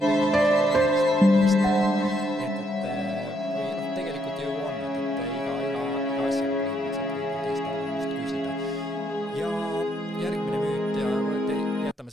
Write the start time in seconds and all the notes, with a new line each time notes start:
Already playing: D#3 G#3 D4 C5 E5 A5 B5
0.34 D5
0.75 C5
1.21 G3
1.64 F#5
2.48 C#3 E3 G#3 D#6
2.72 C#4
3.32 G#4
9.10 G#3
9.60 C4
10.22 A#4